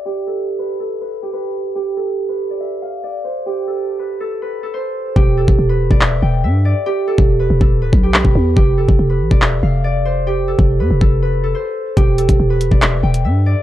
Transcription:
<<
  \new Staff \with { instrumentName = "Harp" } { \time 4/4 \key e \phrygian \tempo 4 = 141 g'8 a'8. b'8 a'8 b'8 g'16 b'4 | g'8 a'8. b'8 d''16 e''8 f''8 d''8 c''8 | g'8 a'8. b'8 a'8 b'8 a'16 c''4 | g'8 a'8. b'8 d''16 e''8 g''8 e''8 d''8 |
g'8 a'8. b'8 a'8 b'8 g'16 b'4 | g'8 a'8. b'8 d''16 e''8 f''8 d''8 c''8 | g'8 a'8. b'8 a'8 b'8 a'16 c''4 | g'8 a'8. b'8 d''16 e''8 g''8 e''8 d''8 | }
  \new Staff \with { instrumentName = "808-style bass" } { \clef bass \time 4/4 \key e \phrygian r1 | r1 | r1 | e,,8. e,,16 e,,8. e,,8. e,,8 g,8. r16 |
r8. e,,8. e,,16 e,,8 d,,16 b,,8. e,,16 e,8 | f,,8. f,,16 f,,8 a,,16 e,,8. f,,4.~ | f,,8. f,,8 f,16 f,,16 f,,4~ f,,16 r4 | e,,8. e,,16 e,,8. e,,8. e,,8 g,8. r16 | }
  \new DrumStaff \with { instrumentName = "Drums" } \drummode { \time 4/4 r4 r4 r4 r4 | r4 r4 r4 r4 | r4 r4 r4 r4 | bd8. bd16 r8. bd16 hc4 r4 |
r8. bd16 r8. bd16 r8 bd8 hc16 bd8. | bd8. bd16 r8. bd16 hc4 r4 | r8. bd16 r8. bd16 r4 r4 | <hh bd>8 hh16 <hh bd>16 r8 hh16 bd16 <hc hh>8. hh16 r4 | }
>>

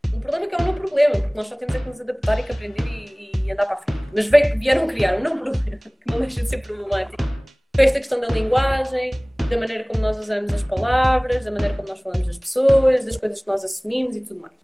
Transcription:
\new DrumStaff \with { instrumentName = "Drums" } \drummode { \time 4/4 \tempo 4 = 109 <hh bd>8 hh8 <hh bd sn>8 hh16 hh16 <hh bd>8 hh8 <bd sn>4 | <cymc hh bd>8 <hh tomfh>8 <hh bd sn>8 hh8 <hh bd>8 hh8 <hh bd sn>8 hh16 tomfh16 | <hh bd>8 <hh tomfh>8 <hh bd sn>8 hh8 <hh bd>8 hh8 <hh bd sn>8 <hh bd>16 tomfh16 | hh8 <hh tomfh>8 <hh bd sn>8 hh8 <hh bd>8 hh8 <hh bd sn>8 <hh bd>16 tomfh16 |
hh8 <hh tomfh>8 <hh bd sn>8 hh8 <hh bd>8 hh8 <hh bd sn>8 <hh toml>16 tomfh16 | <hh bd>8 <hh tomfh>8 <hh bd sn>8 hh8 <hh bd>8 hh8 <hh bd sn>8 hh16 tomfh16 | }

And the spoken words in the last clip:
Um problema que é um não problema, porque nós só temos é que nos adaptar e que aprender e, e andar para a frente. Mas vieram criar um não problema, que não deixa de ser problemático. Com esta questão da linguagem, da maneira como nós usamos as palavras, da maneira como nós falamos das pessoas, das coisas que nós assumimos e tudo mais.